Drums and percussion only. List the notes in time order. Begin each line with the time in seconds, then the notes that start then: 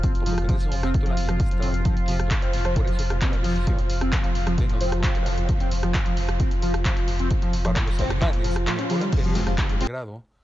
0.03 kick, closed hi-hat
0.15 closed hi-hat
0.26 open hi-hat
0.38 cross-stick, closed hi-hat
0.49 kick, closed hi-hat
0.61 closed hi-hat
0.72 open hi-hat
0.83 cross-stick, closed hi-hat
0.94 kick, closed hi-hat
1.06 closed hi-hat
1.17 open hi-hat
1.29 cross-stick, closed hi-hat
1.40 kick, closed hi-hat
1.51 closed hi-hat
1.62 open hi-hat
1.74 closed hi-hat
1.85 kick, closed hi-hat
1.97 closed hi-hat
2.08 open hi-hat
2.20 cross-stick, closed hi-hat
2.31 kick, clap, closed hi-hat
2.42 closed hi-hat
2.53 open hi-hat
2.65 cross-stick, closed hi-hat
2.76 kick, closed hi-hat
2.88 closed hi-hat
2.99 open hi-hat
3.10 cross-stick, closed hi-hat
3.21 kick, clap, closed hi-hat
3.33 closed hi-hat
3.44 open hi-hat
3.56 closed hi-hat
3.67 kick, closed hi-hat
3.79 closed hi-hat
3.90 open hi-hat
4.01 cross-stick, closed hi-hat
4.12 kick, clap, closed hi-hat
4.24 closed hi-hat
4.35 open hi-hat
4.47 cross-stick, closed hi-hat
4.58 kick, closed hi-hat
4.69 closed hi-hat
4.81 open hi-hat
4.92 cross-stick, closed hi-hat
5.03 kick, clap, closed hi-hat
5.15 closed hi-hat
5.26 open hi-hat
5.38 closed hi-hat
5.49 kick, closed hi-hat
5.60 closed hi-hat
5.71 open hi-hat
5.83 cross-stick, closed hi-hat
5.94 kick, clap, closed hi-hat
6.06 closed hi-hat
6.17 open hi-hat
6.29 cross-stick, closed hi-hat
6.40 kick, closed hi-hat
6.51 closed hi-hat
6.62 open hi-hat
6.74 cross-stick, closed hi-hat
6.85 kick, clap, closed hi-hat
6.97 closed hi-hat
7.08 open hi-hat
7.19 closed hi-hat
7.31 kick, closed hi-hat
7.42 closed hi-hat
7.53 open hi-hat
7.65 cross-stick, closed hi-hat
7.76 kick, clap, closed hi-hat
7.87 closed hi-hat
7.99 kick, open hi-hat
8.10 cross-stick, closed hi-hat
8.22 kick, clap, closed hi-hat
8.33 closed hi-hat
8.44 open hi-hat
8.56 cross-stick, closed hi-hat
8.67 clap, closed hi-hat
8.79 closed hi-hat
8.90 open hi-hat
9.01 closed hi-hat
9.12 kick, closed hi-hat, crash
9.24 closed hi-hat
9.35 open hi-hat
9.47 cross-stick, closed hi-hat
9.58 kick, clap, closed hi-hat
9.69 closed hi-hat
9.81 open hi-hat